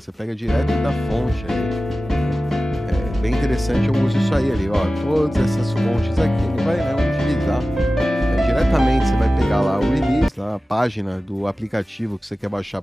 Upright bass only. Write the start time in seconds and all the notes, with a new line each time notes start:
0.48 D2
1.09 A1
1.30 A1
1.50 A1
2.11 D2
2.72 A1
2.92 A1
3.13 A1
3.74 A1
4.34 E2
4.55 E2
4.75 E2
5.36 A1
5.97 E2
6.17 A1
6.38 E2
6.99 D2
7.59 A1
7.80 A1
8.20 A1
8.60 A1
9.21 C2
9.41 D2
9.81 A#1
10.22 G1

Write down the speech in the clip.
Você pega direto da fonte aí, né? É bem interessante, eu uso isso aí ali, ó. Todas essas fontes aqui ele vai, né, utilizar né, diretamente. Você vai pegar lá o release, lá a página do aplicativo que você quer baixar